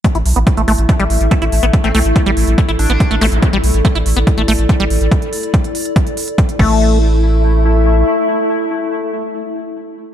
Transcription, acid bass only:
X:1
M:4/4
L:1/16
Q:1/4=142
K:C
V:1 name="Acid bass"
A, E z B, z A, A, z2 G, z2 A, E z B, | z A, A, z2 G, z2 A, E z B, z A, A, z | z G, z2 A, E z B, z A, A, z2 G, z2 | z12 z2 A,2- |
A,2 z12 z2 | z16 |]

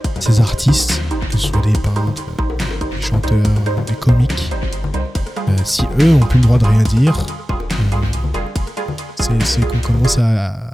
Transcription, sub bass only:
X:1
M:4/4
L:1/8
Q:"Swing 16ths" 1/4=141
K:Cm
V:1 name="Sub bass" clef=bass
z3 B,,, E,, G,,,2 C,, | C,, z2 B,,, G,,,3 C,, | z3 B,,, E,, G,,,2 C,, | F,,, z2 E,,, C,,3 F,,, |
z3 E,,, A,,, C,,2 F,,, | F,,, z2 E,,, C,,3 F,,, |]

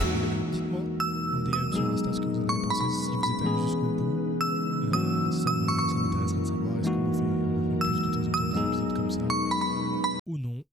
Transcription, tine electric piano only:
X:1
M:4/4
L:1/8
Q:1/4=141
K:Elyd
V:1 name="Tine electric piano"
[E,G,A,DF]8 | [F,G,B,DG]8 | [E,G,B,CG]6- [E,G,B,CG] [E,F,A,CF]- | [E,F,A,CF]8 |
[E,G,A,DF]8 | [F,G,B,DG]8 |]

